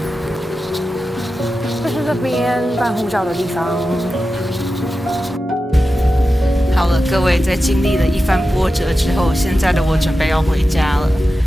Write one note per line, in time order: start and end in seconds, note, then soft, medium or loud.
0.00 1.36 D#3 soft
0.00 0.71 F#3 soft
0.00 1.17 A#3 soft
0.00 0.39 F#4 soft
0.00 0.95 A#4 soft
0.00 0.47 C#5 medium
0.26 0.48 G#4 soft
0.49 0.85 F#4 soft
0.71 1.07 F#3 soft
0.95 1.31 A#4 soft
1.17 1.40 A#3 soft
1.39 4.11 A#2 soft
1.39 2.31 C#5 medium
1.63 2.00 A#3 soft
1.88 2.24 G#4 soft
2.11 2.46 F3 soft
2.33 2.69 A#3 soft
2.33 2.78 D#5 medium
2.56 2.91 G#4 soft
2.77 3.14 F4 soft
2.77 3.69 F5 medium
3.00 3.22 F#4 soft
3.23 3.59 F4 soft
3.45 3.82 F3 soft
3.66 4.05 G#4 soft
3.66 4.13 D#5 medium
3.92 4.15 A#3 soft
4.13 6.86 A#2 soft
4.13 5.06 C#5 medium
4.37 4.74 F#3 soft
4.59 4.96 C#4 soft
4.82 5.19 A#3 soft
5.06 5.43 F#3 soft
5.06 5.52 F5 medium
5.28 5.65 C#4 soft
5.49 5.88 G#4 soft
5.49 6.42 F#5 medium
5.72 5.96 A#4 soft
5.97 6.34 G#4 soft
6.19 6.57 A#3 soft
6.42 6.80 C#4 soft
6.42 6.89 C#5 medium
6.67 6.90 F#3 soft
6.91 9.70 C3 soft
6.91 7.84 C5 medium
7.14 7.51 F#3 soft
7.39 7.75 D#4 soft
7.63 7.99 C4 soft
7.85 8.22 F#3 soft
7.85 8.31 D#5 medium
8.08 8.45 D#4 soft
8.31 8.69 G#4 soft
8.31 9.73 F5 medium
8.55 8.78 A#4 soft
8.79 9.16 G#4 soft
9.03 9.40 C4 soft
9.26 9.64 D#4 soft
9.51 9.74 F#3 soft
9.73 11.40 D#3 soft
9.73 11.40 D#5 medium
10.00 10.37 C#4 soft
10.23 10.61 A#4 soft
10.46 10.84 F#3 soft
10.71 11.09 C#4 soft
10.96 11.33 A#4 soft
11.20 11.40 F#4 soft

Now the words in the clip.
就是这边办护照的地方。好了，各位，在经历了一番波折之后，现在的我准备要回家了。